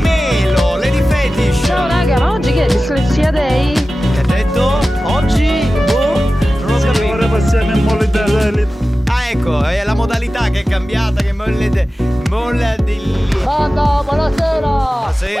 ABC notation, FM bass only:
X:1
M:4/4
L:1/16
Q:1/4=113
K:Bdor
V:1 name="FM bass" clef=bass
F,,,2 B,,,4 B,,,4 B,,,2 z2 B,,,2- | B,,,2 B,,,4 B,,,4 B,,,2 z2 B,,,2- | B,,,2 F,,,4 F,,,4 F,,,2 z2 F,,,2- | F,,,2 C,,4 C,,4 C,,2 z2 C,,2 |
z2 B,,,4 B,,, B,,,3 B,,,2 z2 B,,,2 | z2 B,,,4 B,,, B,,,3 B,,,2 z2 B,,,2 | z2 F,,,4 F,,, F,,,3 F,,,2 z2 F,,,2 |]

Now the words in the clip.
Melo, Lady Fetish. Ciao raga, ma oggi che è dislessia day? Che ha detto? Oggi? Boh, non l'ho Sì, capito. ora passiamo in molle da Ah, ecco, è la modalità che è cambiata, che molle de, molla del Banda, buonasera! Buonasera.